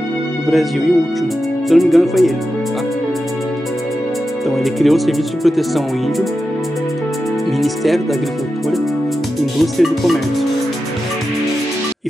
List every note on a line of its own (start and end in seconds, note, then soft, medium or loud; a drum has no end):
0.00 1.27 D3 medium
0.00 1.27 B3 medium
0.00 1.26 F#4 medium
0.00 1.28 F#5 medium
0.05 1.28 D3 medium
0.05 1.29 A3 medium
0.05 1.29 B3 medium
0.05 1.29 E4 medium
0.05 1.29 F#4 medium
0.74 0.82 F#4 medium
0.80 1.32 E4 loud
1.30 5.23 B2 medium
1.30 5.23 D3 medium
1.30 5.23 A3 medium
1.30 1.81 C#4 medium
1.30 5.23 C#5 medium
1.30 cabasa medium
1.43 cabasa soft
1.67 1.78 B2 medium
1.67 1.78 A3 medium
1.67 1.78 C#4 medium
1.67 1.79 D4 medium
1.67 1.79 F#4 loud
1.67 cabasa medium
1.80 2.06 D4 medium
1.80 cabasa medium
1.93 cabasa soft
2.03 3.00 B2 medium
2.03 3.01 A3 medium
2.03 3.01 C#4 medium
2.03 3.01 D4 medium
2.03 2.28 F#4 medium
2.03 3.01 B4 medium
2.17 cabasa medium
2.28 2.55 F#4 loud
2.28 cabasa medium
2.41 cabasa soft
2.54 2.77 A4 loud
2.66 cabasa medium
2.78 3.02 B4 loud
2.78 cabasa medium
2.91 cabasa soft
3.02 3.62 B2 medium
3.02 3.63 A3 medium
3.02 3.63 C#4 medium
3.02 3.63 D4 medium
3.02 3.63 F#4 loud
3.02 3.27 A4 loud
3.15 cabasa medium
3.28 3.63 A4 loud
3.28 cabasa medium
3.41 cabasa soft
3.65 4.00 B2 medium
3.65 4.00 A3 medium
3.65 4.00 C#4 medium
3.65 4.00 D4 medium
3.65 4.00 F#4 medium
3.65 3.77 B4 medium
3.65 cabasa medium
3.78 4.79 B4 loud
3.78 cabasa medium
3.91 cabasa soft
4.01 5.25 B2 medium
4.01 5.25 A3 medium
4.01 5.25 D4 medium
4.01 5.26 F#4 medium
4.01 5.25 C#5 medium
4.15 cabasa medium
4.28 cabasa medium
4.41 cabasa soft
4.65 cabasa medium
4.77 5.29 D4 medium
4.77 cabasa medium
4.90 cabasa soft
5.14 cabasa medium
5.26 9.19 D3 medium
5.26 9.20 B3 medium
5.26 9.20 E4 medium
5.26 5.78 E4 loud
5.26 9.20 F#4 medium
5.26 cabasa medium
5.40 cabasa soft
5.64 5.75 D3 medium
5.64 5.75 A3 medium
5.64 5.75 B3 medium
5.64 5.76 E4 medium
5.64 5.76 F#4 loud
5.64 cabasa medium
5.76 6.28 F#4 medium
5.76 cabasa medium
5.89 cabasa soft
6.00 6.97 D3 medium
6.00 6.97 A3 medium
6.00 6.98 B3 medium
6.00 6.98 E4 medium
6.00 6.98 B4 loud
6.15 cabasa medium
6.27 6.76 A4 loud
6.27 cabasa medium
6.38 cabasa soft
6.64 cabasa medium
6.76 6.87 B4 loud
6.76 cabasa medium
6.89 cabasa soft
7.00 7.59 D3 medium
7.00 7.60 A3 medium
7.00 7.60 B3 medium
7.00 7.60 E4 medium
7.00 7.60 F#4 loud
7.00 7.96 A4 loud
7.13 cabasa medium
7.26 cabasa medium
7.38 cabasa soft
7.62 7.97 D3 medium
7.62 7.97 A3 medium
7.62 7.97 B3 medium
7.62 7.97 E4 medium
7.62 7.97 F#4 medium
7.62 cabasa medium
7.76 cabasa medium
7.89 cabasa soft
7.99 8.59 D3 medium
7.99 8.59 A3 medium
7.99 8.59 B3 medium
7.99 8.60 E4 medium
7.99 8.60 F#4 medium
8.13 cabasa medium
8.26 cabasa medium
8.38 cabasa soft
8.61 9.22 D3 medium
8.61 9.22 A3 medium
8.61 9.22 B3 medium
8.61 9.23 E4 medium
8.61 9.23 F#4 loud
8.61 cabasa medium
8.75 9.26 D4 loud
8.75 cabasa medium
8.87 cabasa soft
9.12 cabasa medium
9.23 11.92 B2 medium
9.23 11.92 D3 medium
9.23 11.92 A3 medium
9.23 9.75 B3 loud
9.23 11.20 C#5 medium
9.23 closed hi-hat loud
9.23 mid tom soft
9.23 riser medium
9.23 shaker medium
9.37 closed hi-hat medium
9.37 shaker medium
9.48 open hi-hat loud
9.61 9.72 A3 medium
9.61 9.72 C#4 medium
9.61 9.72 D4 medium
9.61 9.72 F#4 loud
9.61 closed hi-hat soft
9.61 mid tom soft
9.61 shaker medium
9.73 10.22 C#4 loud
9.73 closed hi-hat medium
9.73 shaker medium
9.85 closed hi-hat medium
9.85 high woodblock medium
9.85 shaker soft
9.97 10.94 D3 medium
9.97 10.94 A3 medium
9.97 10.94 C#4 medium
9.97 10.95 B4 loud
9.97 open hi-hat loud
9.97 mid tom soft
10.09 closed hi-hat medium
10.09 high woodblock medium
10.09 shaker medium
10.22 10.69 C#4 loud
10.22 closed hi-hat medium
10.22 mid tom soft
10.22 shaker medium
10.35 closed hi-hat soft
10.35 shaker medium
10.47 open hi-hat loud
10.60 closed hi-hat medium
10.60 shaker medium
10.73 11.24 F#4 loud
10.73 closed hi-hat medium
10.73 shaker medium
10.85 closed hi-hat medium
10.85 shaker soft
10.96 11.56 A3 medium
10.96 11.57 D4 medium
10.96 11.57 F#4 loud
10.96 11.56 C#5 medium
10.96 open hi-hat loud
10.96 mid tom medium
11.10 closed hi-hat soft
11.10 high woodblock medium
11.10 shaker medium
11.21 11.92 B3 medium
11.21 11.71 D4 loud
11.21 closed hi-hat medium
11.21 mid tom medium
11.21 shaker medium
11.35 closed hi-hat medium
11.35 shaker soft
11.47 open hi-hat loud
11.59 11.92 A3 medium
11.59 11.92 C#4 medium
11.59 11.92 D4 medium
11.59 11.92 F#4 medium
11.59 closed hi-hat soft
11.59 shaker medium
11.71 11.92 F#4 loud
11.71 closed hi-hat medium
11.71 shaker medium
11.84 closed hi-hat medium
11.84 high woodblock medium
11.84 shaker soft